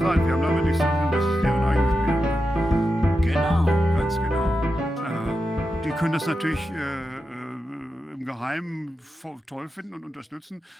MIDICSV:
0, 0, Header, 1, 4, 480
1, 0, Start_track
1, 0, Tempo, 318302
1, 1443, Time_signature, 4, 2, 24, 8
1, 16214, End_track
2, 0, Start_track
2, 0, Title_t, "Grand piano"
2, 0, Program_c, 0, 0
2, 7, Note_on_c, 0, 52, 69
2, 10, Note_on_c, 0, 64, 75
2, 15, Note_on_c, 0, 67, 67
2, 202, Note_off_c, 0, 52, 0
2, 204, Note_off_c, 0, 64, 0
2, 207, Note_off_c, 0, 67, 0
2, 246, Note_on_c, 0, 52, 76
2, 251, Note_on_c, 0, 64, 77
2, 257, Note_on_c, 0, 67, 74
2, 639, Note_off_c, 0, 52, 0
2, 642, Note_off_c, 0, 64, 0
2, 645, Note_off_c, 0, 67, 0
2, 729, Note_on_c, 0, 52, 76
2, 733, Note_on_c, 0, 64, 77
2, 738, Note_on_c, 0, 67, 82
2, 1121, Note_off_c, 0, 52, 0
2, 1123, Note_off_c, 0, 64, 0
2, 1126, Note_off_c, 0, 67, 0
2, 1200, Note_on_c, 0, 50, 101
2, 1203, Note_on_c, 0, 62, 98
2, 1213, Note_on_c, 0, 74, 99
2, 1596, Note_off_c, 0, 50, 0
2, 1597, Note_off_c, 0, 62, 0
2, 1603, Note_off_c, 0, 74, 0
2, 1685, Note_on_c, 0, 55, 84
2, 1688, Note_on_c, 0, 67, 91
2, 1697, Note_on_c, 0, 71, 93
2, 2078, Note_off_c, 0, 55, 0
2, 2080, Note_off_c, 0, 67, 0
2, 2085, Note_off_c, 0, 71, 0
2, 2167, Note_on_c, 0, 55, 74
2, 2170, Note_on_c, 0, 67, 64
2, 2177, Note_on_c, 0, 71, 69
2, 2560, Note_off_c, 0, 55, 0
2, 2562, Note_off_c, 0, 67, 0
2, 2566, Note_off_c, 0, 71, 0
2, 2641, Note_on_c, 0, 55, 77
2, 2648, Note_on_c, 0, 67, 78
2, 2650, Note_on_c, 0, 71, 80
2, 3036, Note_off_c, 0, 55, 0
2, 3040, Note_off_c, 0, 67, 0
2, 3042, Note_off_c, 0, 71, 0
2, 3127, Note_on_c, 0, 52, 82
2, 3131, Note_on_c, 0, 64, 85
2, 3137, Note_on_c, 0, 67, 80
2, 3323, Note_off_c, 0, 52, 0
2, 3326, Note_off_c, 0, 64, 0
2, 3329, Note_off_c, 0, 67, 0
2, 3364, Note_on_c, 0, 49, 89
2, 3370, Note_on_c, 0, 61, 100
2, 3374, Note_on_c, 0, 73, 89
2, 3759, Note_off_c, 0, 49, 0
2, 3762, Note_off_c, 0, 61, 0
2, 3764, Note_off_c, 0, 73, 0
2, 3851, Note_on_c, 0, 52, 69
2, 3855, Note_on_c, 0, 64, 68
2, 3856, Note_on_c, 0, 67, 75
2, 4046, Note_off_c, 0, 52, 0
2, 4048, Note_off_c, 0, 64, 0
2, 4049, Note_off_c, 0, 67, 0
2, 4087, Note_on_c, 0, 52, 64
2, 4090, Note_on_c, 0, 64, 71
2, 4097, Note_on_c, 0, 67, 65
2, 4481, Note_off_c, 0, 52, 0
2, 4482, Note_off_c, 0, 64, 0
2, 4487, Note_off_c, 0, 67, 0
2, 4570, Note_on_c, 0, 52, 75
2, 4573, Note_on_c, 0, 64, 70
2, 4576, Note_on_c, 0, 67, 68
2, 4963, Note_off_c, 0, 52, 0
2, 4964, Note_off_c, 0, 64, 0
2, 4966, Note_off_c, 0, 67, 0
2, 5053, Note_on_c, 0, 50, 104
2, 5057, Note_on_c, 0, 62, 101
2, 5065, Note_on_c, 0, 74, 98
2, 5247, Note_off_c, 0, 50, 0
2, 5250, Note_off_c, 0, 62, 0
2, 5254, Note_off_c, 0, 74, 0
2, 5530, Note_on_c, 0, 55, 84
2, 5532, Note_on_c, 0, 67, 88
2, 5538, Note_on_c, 0, 71, 86
2, 5923, Note_off_c, 0, 55, 0
2, 5924, Note_off_c, 0, 67, 0
2, 5927, Note_off_c, 0, 71, 0
2, 6011, Note_on_c, 0, 55, 65
2, 6014, Note_on_c, 0, 67, 68
2, 6020, Note_on_c, 0, 71, 71
2, 6403, Note_off_c, 0, 55, 0
2, 6405, Note_off_c, 0, 67, 0
2, 6408, Note_off_c, 0, 71, 0
2, 6488, Note_on_c, 0, 55, 73
2, 6493, Note_on_c, 0, 67, 70
2, 6496, Note_on_c, 0, 71, 75
2, 6881, Note_off_c, 0, 55, 0
2, 6884, Note_off_c, 0, 67, 0
2, 6886, Note_off_c, 0, 71, 0
2, 6972, Note_on_c, 0, 52, 89
2, 6978, Note_on_c, 0, 64, 85
2, 6983, Note_on_c, 0, 67, 79
2, 7167, Note_off_c, 0, 52, 0
2, 7171, Note_off_c, 0, 64, 0
2, 7173, Note_off_c, 0, 67, 0
2, 7210, Note_on_c, 0, 49, 90
2, 7212, Note_on_c, 0, 61, 91
2, 7221, Note_on_c, 0, 73, 95
2, 7602, Note_off_c, 0, 49, 0
2, 7604, Note_off_c, 0, 61, 0
2, 7609, Note_off_c, 0, 73, 0
2, 7685, Note_on_c, 0, 52, 81
2, 7690, Note_on_c, 0, 64, 76
2, 7692, Note_on_c, 0, 67, 70
2, 7883, Note_off_c, 0, 52, 0
2, 7886, Note_off_c, 0, 64, 0
2, 7887, Note_off_c, 0, 67, 0
2, 7930, Note_on_c, 0, 52, 75
2, 7933, Note_on_c, 0, 64, 72
2, 7941, Note_on_c, 0, 67, 75
2, 8323, Note_off_c, 0, 52, 0
2, 8324, Note_off_c, 0, 64, 0
2, 8329, Note_off_c, 0, 67, 0
2, 8406, Note_on_c, 0, 52, 87
2, 8412, Note_on_c, 0, 64, 77
2, 8415, Note_on_c, 0, 67, 78
2, 8801, Note_off_c, 0, 52, 0
2, 8804, Note_off_c, 0, 64, 0
2, 8806, Note_off_c, 0, 67, 0
2, 8888, Note_on_c, 0, 50, 93
2, 8894, Note_on_c, 0, 62, 94
2, 8900, Note_on_c, 0, 74, 103
2, 9281, Note_off_c, 0, 50, 0
2, 9285, Note_off_c, 0, 62, 0
2, 9289, Note_off_c, 0, 74, 0
2, 9368, Note_on_c, 0, 55, 89
2, 9370, Note_on_c, 0, 67, 90
2, 9374, Note_on_c, 0, 71, 81
2, 9761, Note_off_c, 0, 55, 0
2, 9763, Note_off_c, 0, 67, 0
2, 9765, Note_off_c, 0, 71, 0
2, 9841, Note_on_c, 0, 55, 79
2, 9846, Note_on_c, 0, 67, 67
2, 9852, Note_on_c, 0, 71, 75
2, 10238, Note_off_c, 0, 55, 0
2, 10240, Note_off_c, 0, 67, 0
2, 10244, Note_off_c, 0, 71, 0
2, 10328, Note_on_c, 0, 55, 83
2, 10328, Note_on_c, 0, 67, 76
2, 10333, Note_on_c, 0, 71, 81
2, 10721, Note_off_c, 0, 55, 0
2, 10721, Note_off_c, 0, 67, 0
2, 10724, Note_off_c, 0, 71, 0
2, 10813, Note_on_c, 0, 52, 76
2, 10816, Note_on_c, 0, 64, 92
2, 10821, Note_on_c, 0, 67, 85
2, 11007, Note_off_c, 0, 52, 0
2, 11009, Note_off_c, 0, 64, 0
2, 11012, Note_off_c, 0, 67, 0
2, 11045, Note_on_c, 0, 49, 88
2, 11054, Note_on_c, 0, 61, 86
2, 11059, Note_on_c, 0, 73, 91
2, 11440, Note_off_c, 0, 49, 0
2, 11445, Note_off_c, 0, 61, 0
2, 11448, Note_off_c, 0, 73, 0
2, 11527, Note_on_c, 0, 52, 62
2, 11533, Note_on_c, 0, 64, 73
2, 11535, Note_on_c, 0, 67, 79
2, 11724, Note_off_c, 0, 52, 0
2, 11728, Note_off_c, 0, 64, 0
2, 11728, Note_off_c, 0, 67, 0
2, 11762, Note_on_c, 0, 52, 79
2, 11766, Note_on_c, 0, 64, 78
2, 11771, Note_on_c, 0, 67, 76
2, 12158, Note_off_c, 0, 52, 0
2, 12160, Note_off_c, 0, 64, 0
2, 12163, Note_off_c, 0, 67, 0
2, 12247, Note_on_c, 0, 52, 77
2, 12252, Note_on_c, 0, 64, 75
2, 12256, Note_on_c, 0, 67, 72
2, 12640, Note_off_c, 0, 52, 0
2, 12643, Note_off_c, 0, 64, 0
2, 12646, Note_off_c, 0, 67, 0
2, 12726, Note_on_c, 0, 49, 93
2, 12732, Note_on_c, 0, 61, 100
2, 12734, Note_on_c, 0, 73, 92
2, 12923, Note_off_c, 0, 49, 0
2, 12927, Note_off_c, 0, 61, 0
2, 12928, Note_off_c, 0, 73, 0
2, 16214, End_track
3, 0, Start_track
3, 0, Title_t, "Melodica"
3, 0, Program_c, 1, 22
3, 21, Note_on_c, 1, 59, 94
3, 125, Note_off_c, 1, 59, 0
3, 264, Note_on_c, 1, 57, 97
3, 1154, Note_off_c, 1, 57, 0
3, 1232, Note_on_c, 1, 62, 111
3, 1665, Note_off_c, 1, 62, 0
3, 1709, Note_on_c, 1, 59, 97
3, 2144, Note_off_c, 1, 59, 0
3, 2186, Note_on_c, 1, 61, 107
3, 2623, Note_off_c, 1, 61, 0
3, 2662, Note_on_c, 1, 62, 106
3, 3140, Note_on_c, 1, 61, 89
3, 3148, Note_off_c, 1, 62, 0
3, 4753, Note_off_c, 1, 61, 0
3, 5064, Note_on_c, 1, 62, 82
3, 5302, Note_off_c, 1, 62, 0
3, 5307, Note_on_c, 1, 59, 91
3, 5411, Note_off_c, 1, 59, 0
3, 5533, Note_on_c, 1, 61, 114
3, 5977, Note_off_c, 1, 61, 0
3, 6029, Note_on_c, 1, 62, 101
3, 6465, Note_off_c, 1, 62, 0
3, 6509, Note_on_c, 1, 64, 125
3, 6972, Note_off_c, 1, 64, 0
3, 6994, Note_on_c, 1, 64, 101
3, 7205, Note_off_c, 1, 64, 0
3, 7241, Note_on_c, 1, 61, 94
3, 7342, Note_off_c, 1, 61, 0
3, 7483, Note_on_c, 1, 59, 109
3, 7583, Note_off_c, 1, 59, 0
3, 7718, Note_on_c, 1, 59, 101
3, 7819, Note_off_c, 1, 59, 0
3, 7953, Note_on_c, 1, 57, 114
3, 8910, Note_on_c, 1, 62, 107
3, 8929, Note_off_c, 1, 57, 0
3, 9393, Note_off_c, 1, 62, 0
3, 9407, Note_on_c, 1, 59, 114
3, 9881, Note_off_c, 1, 59, 0
3, 9893, Note_on_c, 1, 61, 105
3, 10360, Note_on_c, 1, 62, 89
3, 10364, Note_off_c, 1, 61, 0
3, 10460, Note_off_c, 1, 62, 0
3, 10600, Note_on_c, 1, 62, 86
3, 10700, Note_off_c, 1, 62, 0
3, 10833, Note_on_c, 1, 61, 97
3, 12439, Note_off_c, 1, 61, 0
3, 16214, End_track
4, 0, Start_track
4, 0, Title_t, "Upright bass"
4, 0, Program_c, 2, 32
4, 0, Note_on_c, 2, 33, 85
4, 157, Note_off_c, 2, 33, 0
4, 238, Note_on_c, 2, 40, 101
4, 910, Note_off_c, 2, 40, 0
4, 958, Note_on_c, 2, 40, 83
4, 2077, Note_off_c, 2, 40, 0
4, 2155, Note_on_c, 2, 35, 99
4, 2830, Note_off_c, 2, 35, 0
4, 2879, Note_on_c, 2, 33, 81
4, 3998, Note_off_c, 2, 33, 0
4, 4083, Note_on_c, 2, 45, 98
4, 4531, Note_off_c, 2, 45, 0
4, 4563, Note_on_c, 2, 42, 85
4, 4788, Note_off_c, 2, 42, 0
4, 4800, Note_on_c, 2, 40, 83
4, 5227, Note_off_c, 2, 40, 0
4, 5282, Note_on_c, 2, 40, 109
4, 5954, Note_off_c, 2, 40, 0
4, 5998, Note_on_c, 2, 35, 89
4, 6672, Note_off_c, 2, 35, 0
4, 6714, Note_on_c, 2, 33, 89
4, 7144, Note_off_c, 2, 33, 0
4, 7915, Note_on_c, 2, 45, 97
4, 8367, Note_off_c, 2, 45, 0
4, 8397, Note_on_c, 2, 42, 82
4, 8625, Note_off_c, 2, 42, 0
4, 8640, Note_on_c, 2, 40, 85
4, 9068, Note_off_c, 2, 40, 0
4, 9842, Note_on_c, 2, 40, 104
4, 10514, Note_off_c, 2, 40, 0
4, 10557, Note_on_c, 2, 33, 96
4, 10986, Note_off_c, 2, 33, 0
4, 11759, Note_on_c, 2, 40, 101
4, 12432, Note_off_c, 2, 40, 0
4, 12479, Note_on_c, 2, 33, 74
4, 12907, Note_off_c, 2, 33, 0
4, 16214, End_track
0, 0, End_of_file